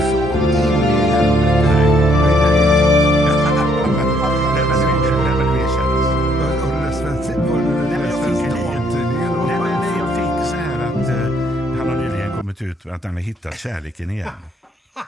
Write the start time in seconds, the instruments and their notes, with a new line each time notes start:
Already playing: felt piano C2 G2, double bass section C2, cello section C3, harp C3 G3 C4 E4 G4 C5 E5, viola section G3 E4, french horn section G4, violin section G4 G5, flute G5
0.11 harp C5
0.33 felt piano D2, double bass section D2, harp D3, cello section D3, viola section F3 D4, french horn section F4, violin section F4 F5, clarinet A4, oboe D5, flute F5
0.56 harp D4
0.78 viola section G3, harp A4
0.99 harp F4
1.21 felt piano A2, viola section F3 F4, harp D5
1.44 harp A5
1.65 viola section E4, violin section A4 A5, french horn section A4, harp D5, flute A5
1.89 harp F4
2.11 harp F3, viola section D4, french horn section D5, violin section D5 D6, flute D6
2.35 harp D4
2.57 viola section D4, harp A4
2.79 harp F4
3.22 harp A5
3.43 french horn section C5, violin section C5 C6, harp D5, flute C6
3.65 harp F4, french horn section A#4, violin section A#4 A#5, flute A#5
3.86 felt piano C2, double bass section C2, cello section C3, harp C3, viola section E3 E4, clarinet G4, violin section C5 C6, french horn section C5, oboe E5, flute C6
4.11 harp G3
4.32 harp E4
4.55 harp C5
4.73 felt piano G2, viola section E3, harp G4
4.97 harp E5
5.17 viola section G3, harp G4, violin section A#4 A#5, french horn section A#4, flute A#5
5.41 harp C5
5.60 viola section G3, harp C4, violin section C5 C6, french horn section C5, flute C6
5.85 harp G3
6.06 viola section E3, harp E4
6.29 harp C5
6.49 viola section E3 E4, violin section G4 G5, french horn section G4, harp G4, flute G5
6.74 harp E5
6.95 viola section F3, harp G4
7.18 harp C5
7.37 felt piano A#1, double bass section A#1, cello section A#2, harp A#2, violin section D4 D5, viola section D4, french horn section D4, clarinet F4, oboe F5
7.41 flute D5
7.61 harp A#3
7.84 harp F4
8.07 harp F5
8.26 felt piano F2, viola section F3 C4, harp A#4
8.51 harp F5
8.71 viola section A#3, violin section F4 F5, french horn section F4, harp A#4, flute F5
9.16 harp F3, viola section F3 D4, violin section G4 G5, french horn section G4, flute G5
9.40 harp A#3
9.61 viola section D3, harp F4
9.85 harp F5
10.04 double bass section D2, cello section D3, viola section F3, violin section F4 F5, french horn section F4, harp A#4, flute F5
10.28 harp F5
10.50 viola section F3, harp A#4
10.73 harp F5
10.93 double bass section C2, felt piano C2, cello section C3, harp C3, viola section G3 C4, violin section E4 E5, french horn section E4, clarinet G4, flute E5, oboe E5
11.17 harp G3
11.39 harp E4
11.61 harp C5
11.83 double bass section E2, cello section E3, viola section G3, felt piano E4 C5, violin section G4 G5, harp G4, french horn section G4, flute G5
12.06 french horn section F4, violin section F4 F5, harp E5, flute F5
12.28 french horn section E4, violin section E4 E5, harp G4, flute E5